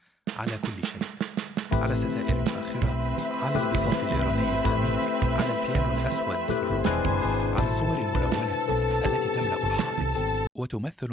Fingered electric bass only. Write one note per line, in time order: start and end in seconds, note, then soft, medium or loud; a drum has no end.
1.73 2.02 A1 loud
2.29 2.43 B1 medium
2.82 3.12 B1 medium
3.56 muted fingered electric bass stroke soft
3.75 3.89 G1 medium
4.13 4.26 C2 medium
4.29 4.59 G#1 medium
4.66 4.95 A1 medium
5.22 5.36 B1 medium
5.76 6.05 B1 medium
6.49 muted fingered electric bass stroke soft
6.69 6.83 G1 medium
6.86 7.02 E1 medium
7.05 7.19 F#1 medium
7.24 7.53 G#1 medium
7.59 7.88 A1 medium
8.16 8.29 B1 medium
8.69 8.99 B1 medium
9.43 muted fingered electric bass stroke soft
9.63 9.76 G1 medium
10.00 10.13 C2 medium
10.17 10.46 G#1 medium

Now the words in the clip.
على كل شيء، على الستائر الفاخرة، على البساط الإيراني السميك، على البيانو الأسود في الركن، على الصور الملونة التي تملأ الحائط وتمثل